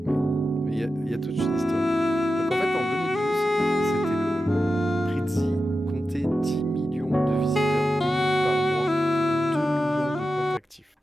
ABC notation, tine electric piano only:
X:1
M:4/4
L:1/8
Q:"Swing 16ths" 1/4=68
K:Bdor
V:1 name="Tine electric piano"
[D,G,B,CF]3 [E,A,B,CF]4- [E,A,B,CF] | [E,G,B,DF]2 [=G,,=F,_B,=CD^GA]2 [^F,,E,A,=B,^CG]2 [E,G,B,DEF]2 | [D,A,B,Fc]8 |]